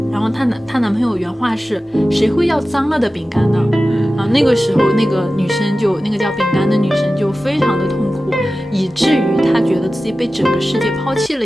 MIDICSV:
0, 0, Header, 1, 3, 480
1, 0, Start_track
1, 0, Tempo, 705882
1, 1325, Time_signature, 4, 2, 24, 8
1, 7660, End_track
2, 0, Start_track
2, 0, Title_t, "Hollow-body jazz guitar"
2, 0, Program_c, 0, 26
2, 2536, Note_on_c, 0, 64, 67
2, 3223, Note_off_c, 0, 64, 0
2, 3258, Note_on_c, 0, 72, 84
2, 3736, Note_on_c, 0, 70, 82
2, 3746, Note_off_c, 0, 72, 0
2, 4184, Note_off_c, 0, 70, 0
2, 4216, Note_on_c, 0, 70, 79
2, 4351, Note_off_c, 0, 70, 0
2, 4352, Note_on_c, 0, 72, 90
2, 4696, Note_off_c, 0, 72, 0
2, 4699, Note_on_c, 0, 74, 79
2, 5180, Note_off_c, 0, 74, 0
2, 5183, Note_on_c, 0, 72, 97
2, 5627, Note_off_c, 0, 72, 0
2, 5661, Note_on_c, 0, 70, 92
2, 6141, Note_off_c, 0, 70, 0
2, 6144, Note_on_c, 0, 67, 91
2, 6382, Note_off_c, 0, 67, 0
2, 6384, Note_on_c, 0, 64, 87
2, 7108, Note_on_c, 0, 72, 97
2, 7116, Note_off_c, 0, 64, 0
2, 7159, Note_off_c, 0, 72, 0
2, 7308, Note_on_c, 0, 69, 63
2, 7337, Note_off_c, 0, 69, 0
2, 7351, Note_on_c, 0, 70, 98
2, 7585, Note_off_c, 0, 70, 0
2, 7589, Note_on_c, 0, 69, 83
2, 7660, Note_off_c, 0, 69, 0
2, 7660, End_track
3, 0, Start_track
3, 0, Title_t, "Upright piano"
3, 0, Program_c, 1, 0
3, 0, Control_c, 1, 64, 127
3, 0, Note_on_c, 1, 45, 53
3, 0, Note_on_c, 1, 55, 49
3, 0, Note_on_c, 1, 60, 60
3, 335, Note_off_c, 1, 45, 0
3, 338, Note_off_c, 1, 55, 0
3, 339, Note_off_c, 1, 60, 0
3, 1314, Note_on_c, 1, 41, 51
3, 1320, Note_on_c, 1, 51, 47
3, 1321, Note_on_c, 1, 56, 57
3, 1335, Control_c, 1, 64, 0
3, 1439, Control_c, 1, 64, 127
3, 1651, Note_off_c, 1, 41, 0
3, 1654, Note_off_c, 1, 51, 0
3, 1655, Note_off_c, 1, 56, 0
3, 2280, Note_on_c, 1, 46, 55
3, 2286, Note_on_c, 1, 50, 48
3, 2289, Note_on_c, 1, 56, 57
3, 2293, Control_c, 1, 64, 0
3, 2400, Control_c, 1, 64, 127
3, 2996, Note_on_c, 1, 70, 86
3, 3215, Note_off_c, 1, 46, 0
3, 3219, Note_off_c, 1, 50, 0
3, 3220, Note_off_c, 1, 56, 0
3, 3224, Note_off_c, 1, 70, 0
3, 3233, Note_on_c, 1, 50, 81
3, 3239, Note_on_c, 1, 55, 61
3, 3244, Note_on_c, 1, 60, 70
3, 3253, Note_on_c, 1, 65, 67
3, 3254, Control_c, 1, 64, 0
3, 3257, Note_on_c, 1, 70, 70
3, 3381, Control_c, 1, 64, 127
3, 4077, Note_off_c, 1, 50, 0
3, 4080, Note_off_c, 1, 55, 0
3, 4082, Note_off_c, 1, 60, 0
3, 4087, Note_off_c, 1, 65, 0
3, 4089, Note_off_c, 1, 70, 0
3, 4437, Note_on_c, 1, 50, 81
3, 4443, Note_on_c, 1, 55, 67
3, 4447, Note_on_c, 1, 60, 74
3, 4454, Note_on_c, 1, 65, 66
3, 4460, Note_on_c, 1, 67, 78
3, 5073, Note_off_c, 1, 50, 0
3, 5076, Note_off_c, 1, 55, 0
3, 5077, Note_off_c, 1, 60, 0
3, 5081, Note_off_c, 1, 65, 0
3, 5084, Note_off_c, 1, 67, 0
3, 5159, Note_on_c, 1, 50, 68
3, 5163, Note_on_c, 1, 55, 61
3, 5174, Note_on_c, 1, 60, 70
3, 5175, Control_c, 1, 64, 0
3, 5179, Note_on_c, 1, 65, 73
3, 5185, Note_on_c, 1, 70, 79
3, 5300, Control_c, 1, 64, 127
3, 6000, Note_off_c, 1, 50, 0
3, 6002, Note_off_c, 1, 55, 0
3, 6007, Note_off_c, 1, 60, 0
3, 6010, Note_off_c, 1, 65, 0
3, 6013, Note_off_c, 1, 70, 0
3, 6123, Note_on_c, 1, 52, 73
3, 6127, Note_on_c, 1, 58, 70
3, 6133, Note_on_c, 1, 60, 80
3, 6135, Control_c, 1, 64, 0
3, 6139, Note_on_c, 1, 61, 78
3, 6145, Note_on_c, 1, 67, 95
3, 6274, Control_c, 1, 64, 127
3, 6335, Note_off_c, 1, 52, 0
3, 6337, Note_off_c, 1, 58, 0
3, 6340, Note_off_c, 1, 60, 0
3, 6343, Note_off_c, 1, 61, 0
3, 6346, Note_off_c, 1, 67, 0
3, 6358, Note_on_c, 1, 49, 62
3, 6363, Note_on_c, 1, 58, 68
3, 6372, Note_on_c, 1, 60, 76
3, 6378, Note_on_c, 1, 61, 62
3, 6383, Note_on_c, 1, 67, 75
3, 6402, Note_on_c, 1, 52, 80
3, 6412, Note_off_c, 1, 49, 0
3, 6996, Note_off_c, 1, 58, 0
3, 7000, Note_off_c, 1, 60, 0
3, 7003, Note_off_c, 1, 61, 0
3, 7006, Note_off_c, 1, 67, 0
3, 7015, Note_off_c, 1, 52, 0
3, 7074, Note_on_c, 1, 50, 67
3, 7082, Note_on_c, 1, 55, 66
3, 7087, Note_on_c, 1, 60, 66
3, 7093, Note_on_c, 1, 65, 74
3, 7094, Control_c, 1, 64, 0
3, 7099, Note_on_c, 1, 67, 72
3, 7200, Control_c, 1, 64, 127
3, 7660, Note_off_c, 1, 50, 0
3, 7660, Note_off_c, 1, 55, 0
3, 7660, Note_off_c, 1, 60, 0
3, 7660, Note_off_c, 1, 65, 0
3, 7660, Note_off_c, 1, 67, 0
3, 7660, End_track
0, 0, End_of_file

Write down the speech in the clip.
然后她男她男朋友原话是：“谁会要脏了的饼干呢？”嗯啊，那个时候那个女生就那个叫饼干的女生就非常的痛苦，以至于她觉得自己被整个世界抛弃了。